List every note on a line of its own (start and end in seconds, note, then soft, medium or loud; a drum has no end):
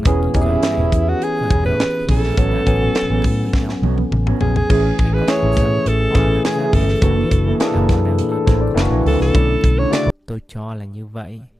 0.05 0.26 E1 medium
0.05 0.25 E3 medium
0.05 0.26 B3 medium
0.05 0.24 C#4 medium
0.05 0.26 C#4 medium
0.05 0.22 E4 medium
0.05 0.21 G#4 medium
0.05 0.26 G#4 medium
0.05 kick loud
0.05 closed hi-hat medium
0.22 muted clean electric guitar stroke soft
0.34 0.55 E1 medium
0.34 1.13 E3 medium
0.34 1.13 B3 medium
0.34 1.14 C#4 medium
0.34 1.10 E4 medium
0.34 0.41 G4 medium
0.34 muted clean electric guitar stroke soft
0.34 kick medium
0.34 closed hi-hat medium
0.41 1.17 G#4 medium
0.50 0.64 C#4 soft
0.50 0.64 E4 medium
0.50 0.64 G#4 medium
0.63 muted clean electric guitar stroke soft
0.63 snare loud
0.63 closed hi-hat medium
0.77 0.88 E1 medium
0.77 0.92 C#4 medium
0.77 0.93 E4 medium
0.77 0.93 B4 medium
0.92 1.13 E2 medium
0.92 muted clean electric guitar stroke soft
0.92 kick medium
0.92 closed hi-hat medium
1.07 1.26 F#4 medium
1.07 muted clean electric guitar stroke soft
1.22 1.65 G#4 loud
1.22 muted clean electric guitar stroke soft
1.22 closed hi-hat medium
1.37 muted clean electric guitar stroke soft
1.50 1.71 E1 medium
1.50 1.69 C#4 medium
1.50 1.65 E4 medium
1.50 1.64 G#4 medium
1.50 kick medium
1.50 closed hi-hat medium
1.65 2.06 B4 loud
1.65 muted clean electric guitar stroke soft
1.80 muted clean electric guitar stroke soft
1.80 snare loud
1.80 closed hi-hat medium
1.94 muted clean electric guitar stroke soft
2.08 2.29 A#1 medium
2.08 2.24 C#4 medium
2.08 2.23 E4 medium
2.08 2.23 G#4 medium
2.08 3.80 A4 loud
2.08 kick medium
2.08 open hi-hat medium
2.24 2.38 C#4 soft
2.24 2.38 E4 soft
2.24 2.38 G#4 medium
2.24 snare soft
2.37 2.58 A1 medium
2.37 2.57 F#3 medium
2.37 2.57 B3 medium
2.37 2.56 B3 medium
2.37 2.58 C#4 medium
2.37 2.53 C#4 medium
2.37 2.52 F#4 medium
2.37 2.58 A4 medium
2.37 kick loud
2.37 closed hi-hat medium
2.53 muted clean electric guitar stroke soft
2.66 2.87 A1 medium
2.66 3.45 F#3 medium
2.66 3.46 B3 medium
2.66 3.46 C#4 medium
2.66 3.46 G#5 medium
2.66 muted clean electric guitar stroke soft
2.66 kick medium
2.66 closed hi-hat medium
2.82 2.95 B3 soft
2.82 2.96 C#4 soft
2.82 2.96 F#4 medium
2.95 muted clean electric guitar stroke soft
2.95 snare loud
2.95 closed hi-hat medium
3.10 3.20 A1 medium
3.10 3.24 B3 medium
3.10 3.25 C#4 medium
3.10 3.26 G#4 medium
3.24 3.45 A2 medium
3.24 muted clean electric guitar stroke soft
3.24 kick medium
3.24 open hi-hat medium
3.40 muted clean electric guitar stroke soft
3.53 muted clean electric guitar stroke soft
3.53 kick medium
3.53 snare soft
3.69 muted clean electric guitar stroke soft
3.69 snare soft
3.82 4.03 B1 medium
3.82 4.01 B3 medium
3.82 3.97 C#4 medium
3.82 3.97 F#4 medium
3.82 high tom medium
3.98 muted clean electric guitar stroke soft
3.98 high tom medium
4.11 4.32 A1 medium
4.11 muted clean electric guitar stroke soft
4.11 mid tom medium
4.27 4.39 B3 medium
4.27 4.39 C#4 medium
4.27 4.40 F#4 medium
4.27 mid tom medium
4.40 4.61 A#1 medium
4.40 4.55 B3 medium
4.40 4.55 C#4 medium
4.40 4.54 F#4 medium
4.40 4.54 G#4 medium
4.40 floor tom medium
4.55 5.15 G#4 medium
4.55 muted clean electric guitar stroke soft
4.55 floor tom medium
4.69 4.90 A1 loud
4.69 5.09 E3 medium
4.69 5.09 A3 medium
4.69 4.88 C#4 medium
4.69 5.10 C#4 medium
4.69 4.84 E4 medium
4.69 5.10 G#4 medium
4.69 4.83 G#4 medium
4.69 kick loud
4.69 crash medium
4.84 muted clean electric guitar stroke soft
4.98 5.19 A1 medium
4.98 muted clean electric guitar stroke soft
4.98 kick medium
4.98 closed hi-hat medium
5.14 5.27 C#4 soft
5.14 5.27 E4 medium
5.14 5.28 G#4 medium
5.14 5.31 B4 medium
5.27 5.87 E3 medium
5.27 5.87 A3 medium
5.27 5.87 C#4 medium
5.27 5.87 G#4 medium
5.27 5.90 C#5 loud
5.27 snare loud
5.27 closed hi-hat medium
5.43 5.53 A1 medium
5.43 5.56 C#4 medium
5.43 5.56 E4 medium
5.43 5.57 A4 medium
5.56 5.77 A2 medium
5.56 muted clean electric guitar stroke soft
5.56 kick medium
5.56 closed hi-hat medium
5.73 muted clean electric guitar stroke soft
5.86 6.06 A1 medium
5.86 6.45 A4 medium
5.86 muted clean electric guitar stroke soft
5.86 closed hi-hat medium
6.01 muted clean electric guitar stroke soft
6.14 6.35 A1 medium
6.14 6.74 E3 medium
6.14 6.74 A3 medium
6.14 6.74 C#4 medium
6.14 6.34 C#4 medium
6.14 6.30 E4 medium
6.14 6.74 G#4 medium
6.14 6.29 G#4 medium
6.14 kick medium
6.14 snare soft
6.14 closed hi-hat medium
6.30 muted clean electric guitar stroke soft
6.44 6.76 G#4 medium
6.44 muted clean electric guitar stroke soft
6.44 snare loud
6.44 closed hi-hat medium
6.59 6.72 C#4 medium
6.59 6.73 E4 medium
6.59 6.73 G#4 medium
6.73 6.93 G1 medium
6.73 6.87 C#4 medium
6.73 6.88 E4 medium
6.73 6.87 G#4 medium
6.73 7.61 A4 medium
6.73 kick medium
6.73 open hi-hat medium
6.88 muted clean electric guitar stroke soft
6.88 snare soft
7.01 7.22 F#1 loud
7.01 7.41 E3 medium
7.01 7.41 A#3 medium
7.01 7.21 A#3 medium
7.01 7.42 D4 medium
7.01 7.17 E4 medium
7.01 7.42 F#4 medium
7.01 7.16 A4 medium
7.01 kick loud
7.01 closed hi-hat medium
7.17 muted clean electric guitar stroke soft
7.31 7.51 F#1 medium
7.31 muted clean electric guitar stroke soft
7.31 kick medium
7.31 closed hi-hat medium
7.45 7.60 A#3 soft
7.45 7.60 E4 soft
7.45 7.60 A4 medium
7.59 8.19 E3 medium
7.59 8.19 A#3 medium
7.59 8.20 D4 medium
7.59 7.67 G#4 medium
7.59 snare loud
7.59 closed hi-hat medium
7.67 8.22 A4 medium
7.74 7.85 F#1 medium
7.74 7.88 A#3 medium
7.74 7.89 E4 medium
7.74 7.90 A#4 medium
7.89 8.20 F#2 medium
7.89 muted clean electric guitar stroke soft
7.89 kick medium
7.89 snare soft
7.89 closed hi-hat medium
8.04 muted clean electric guitar stroke soft
8.18 muted clean electric guitar stroke soft
8.18 closed hi-hat medium
8.32 8.46 A4 medium
8.32 muted clean electric guitar stroke soft
8.46 8.68 A1 medium
8.46 8.65 A#3 medium
8.46 8.60 E4 medium
8.46 8.60 A4 medium
8.46 8.61 C5 medium
8.46 kick medium
8.46 snare soft
8.46 closed hi-hat medium
8.61 8.89 D5 medium
8.61 muted clean electric guitar stroke soft
8.74 8.86 F#1 loud
8.74 9.22 E3 medium
8.74 9.22 A#3 medium
8.74 9.22 D4 medium
8.74 8.82 E4 medium
8.74 muted clean electric guitar stroke soft
8.74 snare loud
8.74 closed hi-hat medium
8.82 9.25 F#4 medium
8.90 9.01 A#1 medium
8.90 9.04 A#3 medium
8.90 9.05 E4 medium
8.90 9.05 A4 medium
9.05 9.15 C#2 medium
9.05 9.19 A#3 medium
9.05 9.19 E4 medium
9.05 9.18 A4 medium
9.05 9.20 A4 medium
9.05 open hi-hat medium
9.19 9.30 C2 medium
9.19 9.80 A4 medium
9.19 muted clean electric guitar stroke soft
9.19 snare soft
9.33 9.55 B1 loud
9.33 9.73 D3 medium
9.33 9.73 A3 medium
9.33 9.74 C#4 medium
9.33 9.52 D4 medium
9.33 9.48 E4 medium
9.33 9.74 E4 medium
9.33 9.47 A4 medium
9.33 kick loud
9.33 closed hi-hat medium
9.48 muted clean electric guitar stroke soft
9.62 9.84 B1 medium
9.62 muted clean electric guitar stroke soft
9.62 kick medium
9.62 closed hi-hat medium
9.78 9.91 D4 medium
9.78 9.91 E4 medium
9.78 9.92 A4 medium
9.78 9.94 C#5 medium
9.90 10.10 C#3 medium
9.90 10.10 D3 medium
9.90 10.10 A3 medium
9.90 10.10 F#4 medium
9.90 10.10 D5 loud
9.90 muted clean electric guitar stroke soft
9.90 snare loud
9.90 closed hi-hat medium
10.06 10.10 B1 loud
10.06 10.10 E4 medium
10.06 10.10 B4 medium